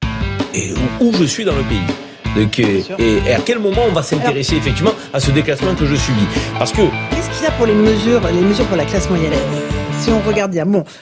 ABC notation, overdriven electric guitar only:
X:1
M:4/4
L:1/8
Q:1/4=161
K:D
V:1 name="Overdriven electric guitar" clef=bass
A,, G, z2 A,, z3 | A,, G, z2 A,, z3 | A,, G, z2 A,, z3 | A,, G, z2 A,, z =C, A,, |
[A,,E,A,] [A,,E,A,] [A,,E,A,] [A,,E,A,] [A,,E,A,] [A,,E,A,] [A,,E,A,] [A,,E,A,] | [A,,E,A,] [A,,E,A,] [A,,E,A,] [A,,E,A,] [A,,E,A,] [A,,E,A,] [A,,E,A,] [A,,E,A,] | [D,A,D] [D,A,D] [D,A,D] [D,A,D] [D,A,D] [D,A,D] [D,A,D] [D,A,D] |]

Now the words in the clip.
Et où je suis dans le pays? Et, à quel moment on va s'intéresser effectivement à ce déclassement que je subis? Parce que qu'est-ce qu'il y a pour les mesures, les mesures pour la classe moyenne? Euh, Si on regarde bien, bon,